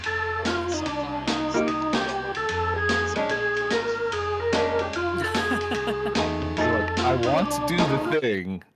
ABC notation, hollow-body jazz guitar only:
X:1
M:4/4
L:1/8
Q:"Swing" 1/4=147
K:Bb
V:1 name="Hollow-body jazz guitar"
z6 z [B,EG] | z6 z [_A,_D=D] | z6 [_A,^CD]2 | z6 [A,E^G]2 |
[F,A,E^G] z4 z [F,A,EG] z |]